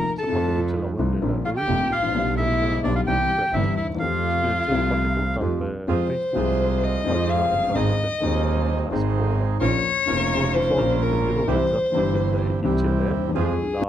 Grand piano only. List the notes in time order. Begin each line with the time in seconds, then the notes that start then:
0.26 F2 C3 F3 A3
0.31 F4
0.99 C2 C3 F3 A3 F4
1.21 A#1 A#2 D3 A#3 C4 F4
1.68 F1 F2 D3 A#3 C4 F4
1.97 G#1
2.03 A1
2.08 A#1
2.13 B1 B2 D3 G3 B3 G4
2.84 B1 B2 D3 G3 B3 G4
3.07 C2 C3 E3 G3 C4 G4
3.54 G1 G2 E3 G3 C4 G4
3.84 D2
3.89 D#2
3.95 E2 F3
4.00 F2 A3 C4 G4
4.69 C2 C3 F3 A3 C4
4.73 G4
5.41 F2 F3 A3 C4 G4
5.87 F2 F3 G#3 C4 G#4
6.33 C2 C3 F3 G#3 C4
6.37 G#4
7.04 F2 F3 G#3 C4 G#4
7.57 F1
7.64 F#1
7.69 G1
7.75 G#1 G#2 D#3 G#3 C4 G#4
8.20 D#1 D#2 D#3 G#3 C4 G#4
8.89 G#1 G#2 D#3 G#3 C4 G#4
9.61 A#1 A#2 C#3 F3 A#3 F4
10.06 F1 F2 C#3 F3 A#3 F4
10.76 A#1 A#2 C#3 F3 A#3
10.80 F4
11.47 C2 C3 E3 G3 C4 G4
11.92 G1 G2 E3 G3 C4
11.96 G4
12.62 C2 C3 E3 G3 C4
12.66 G4
13.18 D2
13.24 D#2
13.29 E2
13.34 F2 F3 G#3 C4 G#4
13.79 F3